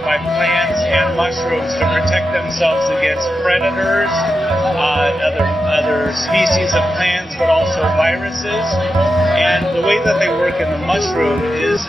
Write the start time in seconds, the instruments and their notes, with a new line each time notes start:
Already playing: tanpura E2 B2 E3
0.03 tabla na
0.19 tanpura E3
0.24 bansuri E5, tabla ke
0.47 tabla na
0.68 bansuri D#5, tabla ke
0.76 tanpura E2
0.90 bansuri C#5, tabla na, tabla ge
1.13 bansuri B4, tabla te
1.31 tanpura B2
1.35 bansuri B4, tabla na
1.58 bansuri C#5, tabla te
1.81 bansuri D#5, tabla na, tabla ge
1.87 tanpura E3
2.04 tabla ge
2.27 tabla na
2.43 tanpura E3
2.49 tabla ke
2.71 bansuri C#5, tabla na
2.94 tabla te
2.98 tanpura E2
3.16 bansuri B4, tabla na
3.39 tabla te
3.53 tanpura B2
3.61 tabla na
3.83 bansuri E5, tabla ke
4.06 tanpura E3, tabla na
4.28 bansuri D#5, tabla ke
4.50 bansuri C#5, tabla na, tabla ge
4.64 tanpura E3
4.73 bansuri B4, tabla te
4.95 bansuri B4, tabla na, tabla ge
5.18 tanpura E2, bansuri C#5, tabla te
5.33 bansuri E5
5.39 bansuri D#5, tabla na, tabla ge
5.62 tabla ge
5.73 tanpura B2
5.84 tabla na
6.06 tabla ke
6.28 tanpura E3, bansuri E5, tabla na
6.50 bansuri C#5, tabla tin, tabla ge
6.72 bansuri D#5, tabla na, tabla ge
6.85 tanpura E3
7.39 tanpura E2, bansuri E5, tabla na
7.61 bansuri C#5, tabla tin, tabla ge
7.83 bansuri D#5, tabla na, tabla ge
7.95 tanpura B2
8.50 tanpura E3, bansuri E5, tabla na
8.72 bansuri C#5, tabla tin, tabla ge
8.93 tanpura B2, bansuri D#5, tabla na, tabla ge
9.17 tabla ge
9.40 tabla te
9.49 tanpura E3, tabla te
9.62 bansuri C#5, tabla ke
9.72 bansuri B4, tabla te
9.83 bansuri A#4, tabla na
9.96 bansuri B4
10.04 tanpura E3, bansuri C#5, tabla ke
10.16 bansuri D#5, tabla te
10.27 bansuri A#4, tabla na
10.40 bansuri B4
10.50 bansuri C#5, tabla ke
10.59 tanpura E2, bansuri D#5, tabla te
10.72 tabla te
10.83 tabla te
10.94 bansuri G#4, tabla ke
11.04 bansuri F#4, tabla te
11.13 tanpura B2, bansuri G#4, tabla na
11.38 bansuri A#4, tabla ke
11.60 bansuri G#4, tabla te
11.69 tanpura E3, tabla te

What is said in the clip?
by plants and mushrooms to protect themselves against predators, uh, other other species of plants, but also viruses. And the way that they work in the mushroom is